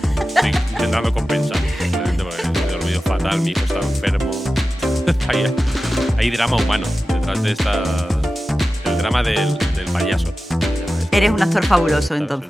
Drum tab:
HH |---x--o--x-----x--o--x-----x--o--x-----x--o--x--|---x--o--x-----x--o--x-----x--o--x-----x--o--x--|---x--o--x-----x--o--x-----x--o--x-----x--o--x--|---x--o--x-----x--o--x-----x--o--x-----x--o--x--|
SH |x--x--x--x--x--x--x--x--x--x--x--x--x--x--x--x--|x--x--x--x--x--x--x--x--x--x--x--x--x--x--x--x--|x--x--x--x--x--x--x--x--x--x--x--x--x--x--x--x--|x--x--x--x--x--x--x--x--x--x--x--x--x--x--x--x--|
CP |------------x-----------------------x-----------|------------x-----------------------x-----------|------------x--------------x--------------------|------------x-----------------------x-----------|
SD |------------o-----------------------o-----------|------------o-----------------------o-----------|------------o-----------------------o-o-o-o-o-o-|------------o-----------------------o-----------|
BD |o-----------o-----------o-----------o-----------|o-----------o-----------o-----------o-----------|o-----------o-----------o-----------o-----------|o-----------o-----------o-----------o-----------|

HH |---x--o--x-----x--o--x-----x--o--x-----x--o--x--|---x--o--x-----x--o--x-----x--o--x-----x--o--x--|
SH |x--x--x--x--x--x--x--x--x--x--x--x--x--x--x--x--|x--x--x--x--x--x--x--x--x--x--x--x--x--x--x--x--|
CP |------------x-----------------------x-----------|------------x-----------------------x-----------|
SD |------------o-----------------------o-----------|------------o-----------------------o-----------|
BD |o-----------o-----------o-----------o-----------|o-----------o-----------o-----------o-----------|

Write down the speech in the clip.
Estoy intentando compensar, simplemente porque he dormido fatal, mi hijo está enfermo. hay, hay drama humano detrás de esta... El drama del, del payaso se llama esto. Eres un actor fabuloso, entonces.